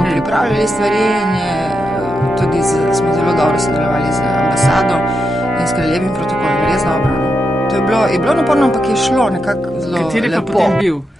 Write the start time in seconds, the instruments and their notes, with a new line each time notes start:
Already playing: tuba C2, euphonium C4, trombone D4, french horn section D5, flugelhorn F5
0.30 trombone G#3, euphonium D4
0.88 euphonium F4
1.43 tuba B1, trombone G3, euphonium G4, french horn section D5, flugelhorn F5
2.00 trombone F3
2.57 trombone G3
3.15 trombone G#3
3.72 trombone G3, euphonium D4
4.29 euphonium D#4
4.84 euphonium D4
5.41 trombone B3
5.96 tuba C2, trombone G#3, euphonium C4, flugelhorn D#5
7.05 trombone G3, euphonium D#4, french horn section C5
7.62 euphonium F4
8.18 trombone A#3, euphonium G4
8.73 trombone C4
9.28 euphonium F4
9.82 euphonium D#4
10.37 tuba A#1, trombone E4, euphonium G4, french horn section C5, flugelhorn E5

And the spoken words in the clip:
uh -huh. pripravljali stvari in je, eh, tudi z, smo zelo dobro sodelovali z ambasado in s kraljevim protokolom. Res dobro. No. To je bilo, je bilo naporno, ampak je šlo nekako zelo Kateri pa lepo. potem bil